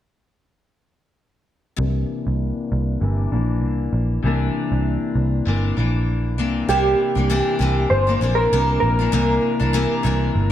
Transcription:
1.77 C2 C3 E3 A#3 D4
2.27 C2
2.72 C2
3.00 G1 C3 E3 A#3 D4
3.32 A#1 E3 A#3 D4
3.62 C2
3.93 A#1
4.23 C2 C3 E3 A#3
4.27 D4
4.72 C2
5.16 C2
5.45 G1 C3 E3 A#3 D4
5.77 A#1 E3 A#3 D4
6.38 C2 C3 E3 A#3 D4
6.69 C2 C3 E3 A#3 D4 G4
7.15 C2 E3 A#3 D4
7.30 C3 E3 A#3 D4
7.59 C2 C3 E3 A#3 D4
7.90 G1 C5
8.07 E3 A#3 D4
8.21 A#1 C3 E3 A#3 D4
8.35 A#4
8.53 C2 C3 E3 A#3 D4
8.80 A#1 A#4
8.99 E3 A#3 D4
9.12 C2 C3 E3 A#3 D4
9.60 C2 E3 A#3 D4
9.73 C3 E3 A#3 D4
10.03 C2 C3 E3 A#3 D4
10.35 G1

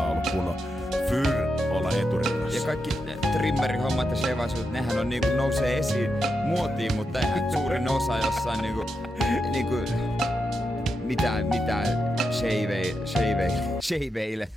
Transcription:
Already playing: C#2 F#3 A#3 C#4 F#4 C#5 F5
0.24 cross-stick, closed hi-hat
0.58 closed hi-hat
0.92 C#5, closed hi-hat
1.24 D#2 A#2 D#3 G3 D#4 G4 C#5 D#5, kick, closed hi-hat
1.58 C#5, closed hi-hat
1.91 A#2 B4, closed hi-hat
2.23 A#4, cross-stick, closed hi-hat
2.57 closed hi-hat
2.90 kick, closed hi-hat
3.22 G#1 G#2 F#3 G#3 C4 D#4 F#4 C5 G#5, kick, closed hi-hat
3.56 F#5, closed hi-hat
3.89 D#2 D#5, closed hi-hat
4.21 cross-stick, closed hi-hat
4.55 closed hi-hat
4.90 C5, closed hi-hat
5.21 C#2 C#3 F3 B3 C#4 F4 G#4 B4 C#5, kick, closed hi-hat
5.31 C#5
5.56 D#5, closed hi-hat
5.89 G#2 C#5, closed hi-hat
6.22 F5, cross-stick, closed hi-hat
6.56 closed hi-hat
6.89 kick, closed hi-hat
7.21 F#1 F#3 A#3 C#4 F#4 C#5 G#5, kick, closed hi-hat
7.56 F#5, closed hi-hat
7.88 C#2 A#5, closed hi-hat
8.21 A#5, cross-stick, closed hi-hat
8.54 closed hi-hat
8.87 closed hi-hat
9.20 F1 A#3 D4 F4 G#4 D5 G#5, kick, closed hi-hat
9.24 G#3
9.53 closed hi-hat
9.86 A#1, closed hi-hat
10.19 F5, cross-stick, closed hi-hat
10.52 closed hi-hat
10.86 kick, closed hi-hat
11.18 D#2 D#3 F#3 A#3 C#4 D#4 F#4 C5 G#5, kick, closed hi-hat
11.27 C#5
11.51 F#5, closed hi-hat
11.85 A#2 F5, closed hi-hat
12.17 D#5, cross-stick, closed hi-hat
12.50 closed hi-hat
12.84 closed hi-hat
13.15 C#2 C#3 F3 G#3 B3 C#4 F4 G#4 C#5 F5, kick, closed hi-hat
13.49 closed hi-hat

